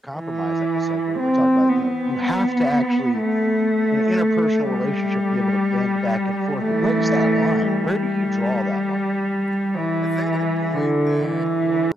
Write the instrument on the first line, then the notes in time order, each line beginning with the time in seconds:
cello
0.14 E3
1.18 C4
1.69 B3
3.18 A3
4.69 G3
6.63 E3 A3
7.68 G3
9.76 E3
10.73 D3
11.24 E3